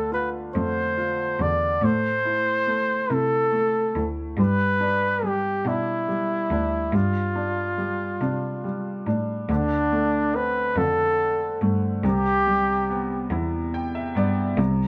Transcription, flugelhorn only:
0.14 0.30 B4 medium
0.55 1.43 C5 medium
1.42 1.86 D5 medium
1.84 3.14 C5 medium
3.13 4.08 A4 medium
4.40 5.28 B4 medium
5.26 5.69 G4 medium
5.68 6.97 E4 medium
6.95 9.07 F4 medium
9.52 10.37 D4 medium
10.35 10.79 B4 medium
10.77 11.62 A4 medium
12.05 13.28 G4 loud

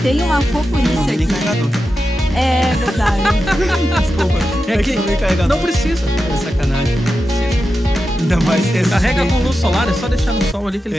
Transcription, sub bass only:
0.08 0.38 A#1 medium
0.41 0.94 A#1 medium
0.97 1.06 F1 medium
1.19 1.28 A#1 medium
1.52 1.87 A#2 loud
1.86 2.16 A#1 medium
2.19 2.72 D#2 loud
2.75 2.84 A#1 medium
2.97 3.06 D#2 medium
3.30 3.65 D#1 loud
3.63 3.94 D#2 medium
3.97 4.49 D#2 loud
4.52 4.61 A#1 medium
4.74 4.84 D#2 medium
5.08 5.29 D#1 loud
5.30 5.39 D#2 medium
5.41 5.54 F#2 loud
5.52 5.62 D#1 loud
5.74 6.27 A#1 medium
6.30 6.39 F1 medium
6.52 6.61 A#1 medium
6.85 7.20 A#2 loud
7.19 7.49 A#1 medium
7.52 8.05 A#1 loud
8.08 8.17 F1 medium
8.30 8.39 A#1 medium
8.63 8.98 A#2 loud
8.97 9.27 A#1 medium
9.29 9.82 D#2 loud
9.86 9.95 A#1 medium
10.08 10.17 D#2 medium
10.41 10.53 D#1 loud

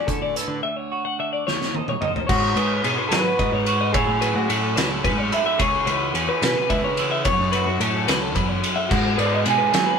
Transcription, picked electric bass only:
0.08 0.33 D3 medium
0.48 0.61 D3 medium
2.29 2.55 G#2 medium
2.56 2.82 G#2 loud
2.84 2.97 B2 medium
3.11 3.24 F#3 medium
3.40 3.52 G#2 medium
3.52 3.95 G#2 medium
3.95 4.07 A2 medium
4.07 4.33 A2 medium
4.35 4.48 A2 medium
4.50 4.75 A2 loud
4.77 5.06 C#2 medium
5.05 5.30 G#2 medium
5.60 5.85 C#2 medium
5.86 6.12 C#2 loud
6.14 6.27 E2 medium
6.42 6.55 B2 medium
6.70 6.83 C#2 loud
6.83 7.27 C#3 medium
7.26 7.38 F#2 loud
7.39 7.64 F#2 medium
7.66 7.79 F#2 medium
7.80 8.05 A2 medium
8.08 8.36 C#2 medium
8.36 8.61 F#2 medium
8.91 9.16 G#2 medium
9.18 9.43 G#2 medium
9.46 9.58 B2 medium
9.74 9.86 F#3 medium

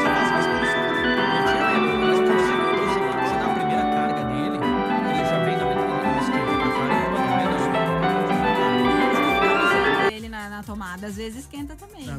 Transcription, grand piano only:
0.06 0.60 E2 loud
0.19 0.42 B2 medium
0.33 0.56 E4 medium
0.48 0.70 B3 medium
0.62 1.16 E2 medium
0.76 0.98 B2 medium
0.90 1.12 E4 medium
1.04 1.18 B3 medium
1.18 1.72 C2 loud
1.31 1.54 G2 medium
1.45 1.68 E4 medium
1.60 1.74 A3 medium
1.74 2.29 D2 loud
1.87 2.10 A2 medium
2.02 2.24 F#4 medium
2.16 2.30 A3 medium
2.29 2.85 E2 medium
2.44 2.67 B2 medium
2.58 2.81 E4 medium
2.73 2.87 G3 medium
2.87 3.43 C2 medium
3.01 3.24 C3 medium
3.16 3.39 E4 medium
3.30 3.45 A3 medium
3.44 4.02 D2 medium
3.59 3.83 A2 medium
3.74 3.97 D4 medium
3.89 4.12 A3 medium
4.04 4.60 D2 medium
4.18 4.41 A2 medium
4.32 4.56 D4 medium
4.47 4.62 A3 medium
4.61 5.72 G2 medium
4.75 4.99 B4 medium
4.90 5.13 B3 medium
5.04 5.27 B4 medium
5.18 5.42 G4 medium
5.33 5.47 F#4 medium
5.47 5.70 G4 medium
5.62 5.76 B4 medium
5.76 6.86 G2 medium
5.90 6.13 C5 medium
6.05 6.27 C4 medium
6.19 6.41 C5 medium
6.33 6.56 A4 medium
6.48 6.61 G4 medium
6.61 6.84 A4 medium
6.75 6.89 C5 medium
6.89 7.98 F#2 medium
7.03 7.26 C5 medium
7.17 7.40 C4 medium
7.31 7.54 C5 medium
7.46 7.68 A4 medium
7.60 7.74 G4 medium
7.74 7.97 A4 medium
7.88 8.02 C5 medium
8.02 9.11 G2 loud
8.16 8.38 B4 medium
8.30 8.53 B3 medium
8.44 8.66 B4 medium
8.58 8.81 G4 medium
8.72 8.86 F#4 medium
8.86 9.09 G4 medium
9.00 9.14 B4 medium
9.13 9.69 B1 loud
9.29 9.51 G4 medium
9.43 9.65 G3 medium
9.57 9.71 G4 medium
9.70 10.09 C2 loud
9.85 10.07 G4 medium
9.99 10.09 G3 medium

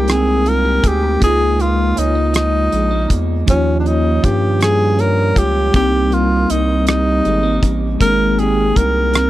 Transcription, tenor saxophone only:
0.00 0.12 G4 medium
0.11 0.50 G#4 medium
0.49 0.89 A#4 medium
0.87 1.23 G4 medium
1.23 1.62 G#4 medium
1.61 2.00 F4 medium
1.99 2.35 D#4 medium
2.35 3.16 D#4 medium
3.49 3.77 C#4 medium
3.80 3.88 D4 medium
3.87 4.26 D#4 medium
4.24 4.61 G4 medium
4.62 5.02 G#4 medium
5.01 5.40 A#4 medium
5.38 5.75 G4 medium
5.76 6.15 G4 medium
6.13 6.52 F4 medium
6.51 6.87 D#4 medium
6.88 7.69 D#4 medium
8.01 8.40 A#4 medium
8.39 8.78 G#4 medium
8.77 9.29 A#4 medium

